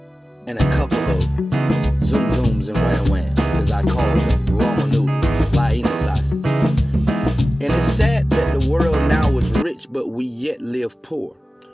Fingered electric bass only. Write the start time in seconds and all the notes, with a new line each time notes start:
0.61 C#2
0.91 muted fingered electric bass stroke
1.06 C#2
1.52 C#3
1.84 C#2
2.29 B1
2.75 B1
3.07 C#2
3.54 C#2
4.00 C#2
4.31 B1
4.77 C#3
5.22 G#1
5.54 C#2
5.85 muted fingered electric bass stroke
6.01 C#2
6.45 C#3
6.78 C#2
7.23 B1
7.69 B1
8.00 C#2
8.46 C#2
8.91 C#2
9.24 B1